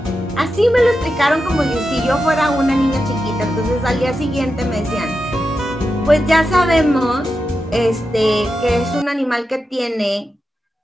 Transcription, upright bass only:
0.05 0.27 F#2 medium
0.29 0.97 F#2 medium
1.01 1.46 D#2 medium
1.49 1.71 D2 loud
1.73 1.95 D2 medium
1.97 2.19 C#2 loud
2.20 2.89 C#2 medium
2.93 3.61 G#1 medium
3.65 3.87 C#2 medium
3.89 4.11 D#2 medium
4.12 4.81 D#2 medium
4.85 5.29 A#1 medium
5.32 5.55 A1 loud
5.57 5.79 A1 medium
5.81 6.03 G#1 loud
6.05 6.73 G#1 medium
6.76 7.44 D#2 medium
7.49 7.71 F2 medium
7.73 8.41 A#1 loud
8.44 8.56 F2 medium
8.68 8.91 F2 medium

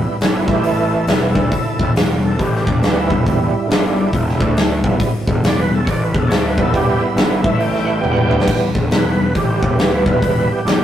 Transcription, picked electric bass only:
0.05 muted picked electric bass stroke soft
0.21 0.46 G1 medium
0.47 1.04 A1 medium
1.07 1.33 E1 loud
1.34 1.50 D2 medium
1.51 muted picked electric bass stroke soft
1.79 1.92 E1 medium
1.93 2.20 E1 medium
2.21 2.37 E1 medium
2.39 2.65 A1 loud
2.67 2.81 E1 medium
2.82 3.08 D2 medium
3.10 3.25 E1 loud
3.26 3.51 E1 medium
3.53 muted picked electric bass stroke soft
3.69 4.10 G1 medium
4.12 4.38 E1 medium
4.40 4.81 D2 medium
4.83 4.99 E1 loud
5.00 muted picked electric bass stroke soft
5.27 5.41 E1 medium
5.41 5.68 E1 medium
5.70 5.86 E1 medium
5.87 6.13 A1 medium
6.14 6.29 E1 loud
6.29 6.55 D2 loud
6.57 6.73 E1 loud
6.74 6.99 E1 medium
7.00 muted picked electric bass stroke soft
7.16 7.42 G1 loud
7.43 8.00 A1 medium
8.03 8.29 E1 medium
8.30 8.46 D2 loud
8.47 muted picked electric bass stroke soft
8.74 8.90 E1 medium
8.91 9.17 E1 medium
9.19 9.34 E1 medium
9.35 9.61 A1 medium
9.62 9.77 E1 medium
9.77 10.04 D2 loud
10.06 10.21 E1 loud
10.22 10.48 E1 medium
10.49 muted picked electric bass stroke soft
10.65 10.83 G1 loud

